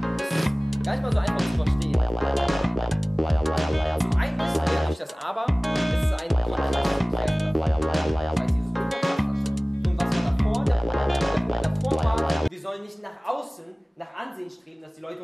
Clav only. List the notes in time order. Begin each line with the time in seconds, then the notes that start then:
0.03 C#4 G#4 A#4 C5
1.27 C#4 G#4 A#4 C#5
2.21 C#4 G#4 A#4 C5
2.48 C#4 G#4 A#4 C#5
3.45 C#4 G#4 A#4 C#5
4.39 C#4 G#4 A#4 C5
4.66 C#4 G#4 A#4 C#5
5.63 C#4 G#4 A#4 C#5
6.57 C#4 G#4 A#4 C5
6.84 C#4 G#4 A#4 C#5
7.82 C#4 G#4 A#4 C#5
8.75 C#4 G#4 A#4 C5
9.03 C#4 G#4 A#4 C#5
10.00 C#4 G#4 A#4 C#5
10.94 C#4 G#4 A#4 C5
11.21 C#4 G#4 A#4 C#5
12.18 C#4 G#4 A#4 C#5